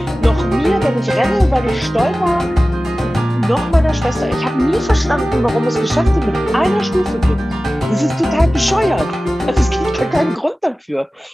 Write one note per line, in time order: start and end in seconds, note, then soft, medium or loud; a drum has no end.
0.00 0.14 C3 medium
0.00 0.21 C3 medium
0.00 0.21 D#4 medium
0.00 0.22 A#4 medium
0.00 0.22 C5 medium
0.00 0.22 D#5 medium
0.07 0.32 D#3 medium
0.07 0.33 A#3 medium
0.07 0.33 D4 medium
0.07 pandeiro medium
0.07 tamborim medium
0.07 shaker medium
0.07 surdo soft
0.22 0.79 G2 medium
0.22 0.61 C3 medium
0.22 0.38 D#4 medium
0.22 0.32 D#4 medium
0.22 0.33 A#4 medium
0.22 0.33 C5 medium
0.22 0.33 D#5 medium
0.22 pandeiro medium
0.22 tamborim medium
0.22 shaker medium
0.22 surdo loud
0.37 0.77 D#3 medium
0.37 0.77 A#3 medium
0.37 0.77 D4 medium
0.37 0.53 F4 medium
0.37 0.51 A#4 soft
0.37 0.51 C5 soft
0.37 0.51 D#5 medium
0.37 pandeiro soft
0.37 shaker soft
0.51 0.65 D#4 medium
0.51 0.56 G4 medium
0.51 0.66 A#4 medium
0.51 0.65 C5 medium
0.51 0.64 D#5 medium
0.51 pandeiro medium
0.51 shaker medium
0.64 0.78 G3 medium
0.64 0.79 A4 medium
0.64 0.80 A#4 soft
0.64 0.80 C5 soft
0.64 0.79 D#5 soft
0.64 pandeiro medium
0.64 tamborim medium
0.64 shaker medium
0.64 surdo soft
0.81 1.37 C3 medium
0.81 1.19 C3 medium
0.81 1.09 D#3 medium
0.81 1.09 A#3 medium
0.81 1.09 D4 medium
0.81 1.09 D#4 medium
0.81 0.87 A#4 medium
0.81 1.10 A#4 medium
0.81 1.10 C5 medium
0.81 1.11 D#5 medium
0.81 pandeiro medium
0.81 tamborim medium
0.81 shaker medium
0.81 surdo medium
0.98 pandeiro soft
0.98 shaker soft
1.08 1.22 D#4 soft
1.08 1.23 A#4 soft
1.08 1.69 C5 loud
1.08 1.23 C5 medium
1.08 1.24 D#5 soft
1.08 pandeiro medium
1.08 tamborim medium
1.08 shaker medium
1.23 1.49 D#3 medium
1.23 1.37 G3 medium
1.23 1.49 A#3 medium
1.23 1.49 D4 medium
1.23 1.33 D#4 medium
1.23 1.34 A#4 medium
1.23 1.34 C5 medium
1.23 1.34 D#5 medium
1.23 pandeiro medium
1.23 tamborim medium
1.23 shaker medium
1.23 surdo soft
1.40 1.95 G2 medium
1.40 1.77 C3 medium
1.40 pandeiro medium
1.40 shaker medium
1.40 surdo loud
1.55 1.79 D#3 medium
1.55 1.79 A#3 medium
1.55 1.79 D4 medium
1.55 1.67 A#4 soft
1.55 1.68 C5 soft
1.55 1.68 D#5 soft
1.55 pandeiro soft
1.55 tamborim medium
1.55 shaker soft
1.66 1.82 D#4 medium
1.66 1.73 A4 medium
1.66 1.82 A#4 medium
1.66 1.81 C5 medium
1.66 1.80 D#5 medium
1.66 pandeiro medium
1.66 tamborim medium
1.66 shaker medium
1.66 surdo soft
1.81 2.36 D#3 medium
1.81 1.95 D#3 medium
1.81 2.36 G#3 medium
1.81 2.37 C4 medium
1.81 1.97 A#4 soft
1.81 1.96 C5 soft
1.81 1.96 D#5 medium
1.81 pandeiro medium
1.81 shaker medium
1.98 2.53 F2 medium
1.98 2.48 F3 medium
1.98 2.25 F4 medium
1.98 2.25 G#4 medium
1.98 2.26 G#4 medium
1.98 2.26 C5 medium
1.98 2.27 D#5 medium
1.98 pandeiro medium
1.98 shaker medium
1.98 surdo medium
2.14 pandeiro soft
2.14 tamborim medium
2.14 shaker soft
2.26 3.39 F4 medium
2.26 2.55 F4 medium
2.26 2.55 G#4 soft
2.26 2.55 C5 medium
2.26 2.55 D#5 medium
2.26 pandeiro medium
2.26 shaker medium
2.26 surdo soft
2.40 2.65 D#3 medium
2.40 2.65 G#3 medium
2.40 2.66 C4 medium
2.40 pandeiro medium
2.40 tamborim medium
2.40 shaker medium
2.40 surdo soft
2.56 3.12 C3 medium
2.56 2.93 F3 medium
2.56 2.65 F4 medium
2.56 2.66 G#4 medium
2.56 2.66 C5 medium
2.56 2.66 D#5 medium
2.56 pandeiro medium
2.56 tamborim medium
2.56 shaker medium
2.56 surdo loud
2.71 2.95 D#3 medium
2.71 2.96 G#3 medium
2.71 2.96 C4 medium
2.71 2.84 G#4 soft
2.71 2.85 C5 soft
2.71 2.85 D#5 soft
2.71 pandeiro soft
2.71 shaker soft
2.85 2.98 F4 medium
2.85 2.99 G#4 medium
2.85 2.98 C5 medium
2.85 2.98 D#5 medium
2.85 pandeiro medium
2.85 shaker medium
2.98 3.12 C3 medium
2.98 3.52 F3 medium
2.98 3.53 G#3 medium
2.98 3.53 D4 medium
2.98 3.14 G#4 soft
2.98 3.13 C5 soft
2.98 3.13 D#5 medium
2.98 pandeiro medium
2.98 tamborim medium
2.98 shaker medium
2.98 surdo soft
3.15 3.52 A#2 loud
3.15 3.70 A#2 medium
3.15 3.42 D4 medium
3.15 3.43 A#4 medium
3.15 3.43 D5 medium
3.15 3.43 G#5 medium
3.15 pandeiro medium
3.15 tamborim medium
3.15 shaker medium
3.15 surdo medium
3.30 pandeiro soft
3.30 shaker soft
3.43 3.56 D4 soft
3.43 3.56 A#4 medium
3.43 3.56 D5 medium
3.43 3.57 G#5 soft
3.43 pandeiro medium
3.43 tamborim medium
3.43 shaker medium
3.56 3.82 F3 medium
3.56 3.70 F3 medium
3.56 3.82 G#3 medium
3.56 3.67 D4 medium
3.56 3.82 D4 medium
3.56 3.67 A#4 medium
3.56 3.67 D5 medium
3.56 3.67 G#5 medium
3.56 pandeiro medium
3.56 tamborim medium
3.56 shaker medium
3.56 surdo soft
3.73 4.29 F2 medium
3.73 4.10 A#2 medium
3.73 pandeiro medium
3.73 shaker medium
3.73 surdo loud
3.88 4.12 F3 medium
3.88 4.13 G#3 medium
3.88 4.13 D4 medium
3.88 4.01 A#4 soft
3.88 4.01 D5 soft
3.88 4.01 G#5 soft
3.88 pandeiro soft
3.88 tamborim medium
3.88 shaker soft
4.01 4.15 D4 medium
4.01 4.15 A#4 medium
4.01 4.15 D5 medium
4.01 4.13 G#5 medium
4.01 pandeiro medium
4.01 tamborim medium
4.15 4.28 D3 medium
4.15 4.70 A#3 medium
4.15 4.70 D4 medium
4.15 4.70 G4 medium
4.15 4.30 A#4 soft
4.15 4.30 D5 soft
4.15 4.29 G#5 soft
4.15 pandeiro medium
4.15 shaker medium
4.31 4.87 D#3 medium
4.31 4.81 D#3 loud
4.31 4.58 D4 medium
4.31 4.59 G4 medium
4.31 4.60 D5 medium
4.31 4.59 D#5 medium
4.31 pandeiro medium
4.31 shaker medium
4.31 surdo medium
4.47 pandeiro soft
4.47 tamborim medium
4.47 shaker soft
4.58 4.88 D4 soft
4.58 4.89 F4 medium
4.58 4.88 G4 soft
4.58 4.89 D5 medium
4.58 4.88 D#5 soft
4.58 pandeiro medium
4.58 surdo soft
4.73 4.98 A#3 medium
4.73 4.99 D4 medium
4.73 4.99 G4 medium
4.73 pandeiro medium
4.73 tamborim medium
4.73 shaker medium
4.73 surdo soft
4.88 5.45 A#2 medium
4.88 5.27 D#3 medium
4.88 4.98 D4 medium
4.88 4.93 D#4 medium
4.88 4.98 G4 medium
4.88 4.99 D5 medium
4.88 4.99 D#5 medium
4.88 pandeiro medium
4.88 tamborim medium
4.88 shaker medium
4.88 surdo loud
5.04 5.43 A#3 medium
5.04 5.43 D4 medium
5.04 5.18 F4 medium
5.04 5.44 G4 medium
5.04 5.17 G4 soft
5.04 5.18 D5 soft
5.04 5.18 D#5 soft
5.04 pandeiro soft
5.04 shaker soft
5.17 5.32 D4 medium
5.17 5.33 G4 medium
5.17 5.32 G4 medium
5.17 5.30 D5 medium
5.17 5.31 D#5 medium
5.17 pandeiro medium
5.17 shaker medium
5.31 5.45 A#2 medium
5.31 5.46 G4 soft
5.31 5.38 A4 medium
5.31 5.45 D5 soft
5.31 5.46 D#5 soft
5.31 pandeiro medium
5.31 tamborim medium
5.31 shaker medium
5.31 surdo soft
5.48 6.03 D#3 medium
5.48 5.85 D#3 medium
5.48 5.87 A#3 medium
5.48 5.74 D4 medium
5.48 5.87 D4 medium
5.48 5.75 G4 medium
5.48 5.87 G4 medium
5.48 5.76 D5 medium
5.48 5.76 D#5 medium
5.48 pandeiro medium
5.48 tamborim medium
5.48 shaker medium
5.48 surdo medium
5.63 5.68 A#4 medium
5.63 pandeiro soft
5.63 shaker soft
5.75 5.89 D4 soft
5.75 5.89 G4 medium
5.75 5.82 A4 medium
5.75 5.90 D5 medium
5.75 5.89 D#5 medium
5.75 pandeiro medium
5.75 tamborim medium
5.75 shaker medium
5.90 6.03 A#2 medium
5.90 6.15 A#3 medium
5.90 6.00 D4 medium
5.90 6.15 D4 medium
5.90 6.15 G4 medium
5.90 6.00 G4 medium
5.90 6.00 D5 medium
5.90 6.00 D#5 medium
5.90 pandeiro medium
5.90 tamborim medium
5.90 shaker medium
5.90 surdo soft
6.05 6.44 D#3 medium
6.05 6.35 G4 medium
6.05 pandeiro medium
6.05 shaker medium
6.05 surdo loud
6.22 6.46 A#3 medium
6.22 6.46 D4 medium
6.22 6.46 G4 medium
6.22 6.34 G4 soft
6.22 6.35 D5 soft
6.22 6.34 D#5 soft
6.22 pandeiro soft
6.22 tamborim medium
6.22 shaker soft
6.33 6.48 D4 medium
6.33 6.48 G4 medium
6.33 6.49 A#4 medium
6.33 6.47 D5 medium
6.33 6.48 D#5 medium
6.33 pandeiro medium
6.33 tamborim medium
6.46 7.03 F3 medium
6.46 6.61 F#3 medium
6.46 7.03 A#3 medium
6.46 7.03 D4 medium
6.46 6.63 G4 soft
6.46 6.61 A4 medium
6.46 6.62 D5 soft
6.46 6.63 D#5 soft
6.46 pandeiro medium
6.46 shaker medium
6.63 7.21 G2 medium
6.63 7.14 G3 medium
6.63 6.92 F4 medium
6.63 7.47 A#4 medium
6.63 6.92 A#4 medium
6.63 6.93 D5 medium
6.63 6.93 G5 medium
6.63 pandeiro medium
6.63 shaker medium
6.63 surdo medium
6.80 pandeiro soft
6.80 tamborim medium
6.80 shaker soft
6.92 7.21 F4 soft
6.92 7.21 A#4 soft
6.92 7.22 D5 medium
6.92 7.22 G5 medium
6.92 pandeiro medium
6.92 shaker medium
6.92 surdo soft
7.06 7.32 F3 medium
7.06 7.32 A#3 medium
7.06 7.32 D4 medium
7.06 pandeiro medium
7.06 tamborim medium
7.06 shaker medium
7.06 surdo soft
7.23 7.79 D3 medium
7.23 7.60 G3 medium
7.23 7.32 F4 medium
7.23 7.32 A#4 medium
7.23 7.32 D5 medium
7.23 7.32 G5 medium
7.23 pandeiro medium
7.23 tamborim medium
7.23 shaker medium
7.23 surdo loud
7.38 7.77 F3 medium
7.38 7.77 A#3 medium
7.38 7.77 D4 medium
7.38 7.51 A#4 soft
7.38 7.51 D5 soft
7.38 7.51 G5 soft
7.38 pandeiro soft
7.38 shaker soft
7.51 7.65 F4 medium
7.51 7.65 A#4 medium
7.51 7.64 D5 medium
7.51 7.63 G5 medium
7.51 pandeiro medium
7.64 7.78 D3 medium
7.64 7.80 A#4 soft
7.64 7.79 D5 soft
7.64 7.79 G5 medium
7.64 pandeiro medium
7.64 tamborim medium
7.64 shaker medium
7.64 surdo soft
7.81 8.37 C3 medium
7.81 8.19 C3 loud
7.81 8.09 A#3 medium
7.81 8.08 E4 medium
7.81 8.09 E4 medium
7.81 8.09 G4 medium
7.81 8.09 A#4 medium
7.81 8.10 C5 medium
7.81 8.10 E5 medium
7.81 pandeiro medium
7.81 tamborim medium
7.81 shaker medium
7.81 surdo medium
7.97 pandeiro soft
7.97 shaker soft
8.09 8.23 E4 soft
8.09 8.23 A#4 soft
8.09 8.23 C5 soft
8.09 8.23 E5 medium
8.09 pandeiro medium
8.09 tamborim medium
8.09 shaker medium
8.23 8.37 G3 medium
8.23 8.49 A#3 medium
8.23 8.49 E4 medium
8.23 8.33 E4 medium
8.23 8.49 G4 medium
8.23 8.33 A#4 medium
8.23 8.34 C5 medium
8.23 8.34 E5 medium
8.23 pandeiro medium
8.23 tamborim medium
8.23 shaker medium
8.23 surdo soft
8.40 8.95 G2 medium
8.40 8.77 C3 medium
8.40 pandeiro medium
8.40 shaker medium
8.40 surdo medium
8.55 8.79 A#3 medium
8.55 8.80 E4 medium
8.55 8.80 G4 medium
8.55 8.67 A#4 soft
8.55 8.68 C5 soft
8.55 8.68 E5 medium
8.55 pandeiro soft
8.55 tamborim medium
8.55 shaker soft
8.68 8.82 E4 medium
8.68 8.82 A#4 medium
8.68 8.81 C5 medium
8.68 8.80 E5 medium
8.68 pandeiro medium
8.68 tamborim medium
8.81 8.95 C3 medium
8.81 9.36 A3 medium
8.81 9.36 D4 medium
8.81 9.36 G4 medium
8.81 8.97 A#4 soft
8.81 8.96 C5 soft
8.81 8.96 E5 medium
8.81 pandeiro medium
8.81 shaker medium
8.97 9.53 F3 medium
8.97 9.48 F3 loud
8.97 9.25 F4 medium
8.97 9.25 A4 medium
8.97 9.26 C5 medium
8.97 9.27 D5 medium
8.97 pandeiro medium
8.97 shaker medium
8.97 surdo medium
9.13 pandeiro soft
9.13 tamborim medium
9.13 shaker soft
9.25 9.32 F4 medium
9.25 9.55 F4 soft
9.25 9.55 A4 medium
9.25 9.55 C5 medium
9.25 9.56 D5 medium
9.25 pandeiro medium
9.25 shaker medium
9.25 surdo soft
9.40 9.65 A3 medium
9.40 9.66 D4 medium
9.40 9.66 G4 medium
9.40 pandeiro medium
9.40 tamborim medium
9.40 shaker medium
9.40 surdo soft
9.56 10.12 C3 medium
9.56 9.94 F3 medium
9.56 9.65 F4 medium
9.56 9.69 G4 medium
9.56 9.66 A4 medium
9.56 9.66 C5 medium
9.56 9.66 D5 medium
9.56 pandeiro medium
9.56 tamborim medium
9.56 shaker medium
9.56 surdo loud
9.71 10.10 A3 medium
9.71 10.11 D4 medium
9.71 9.84 G4 medium
9.71 10.11 G4 medium
9.71 9.84 A4 soft
9.71 9.84 C5 soft
9.71 9.84 D5 soft
9.71 pandeiro soft
9.71 shaker soft
9.84 9.98 F4 medium
9.84 9.98 A4 medium
9.84 10.00 A4 loud
9.84 9.98 C5 medium
9.84 9.97 D5 medium
9.84 pandeiro medium
9.84 shaker medium
9.98 10.12 C3 medium
9.98 10.03 G4 medium
9.98 10.13 A4 soft
9.98 10.13 C5 soft
9.98 10.12 D5 medium
9.98 pandeiro medium
9.98 tamborim medium
9.98 shaker medium
9.98 surdo soft
10.14 10.36 F3 medium
10.14 10.36 F3 loud
10.14 10.36 A3 medium
10.14 10.36 D4 medium
10.14 10.36 F4 medium
10.14 10.36 G4 medium
10.14 10.36 A4 medium
10.14 10.36 C5 medium
10.14 10.36 D5 medium
10.14 pandeiro medium
10.14 tamborim medium
10.14 shaker medium
10.14 surdo medium
10.30 pandeiro soft
10.30 shaker soft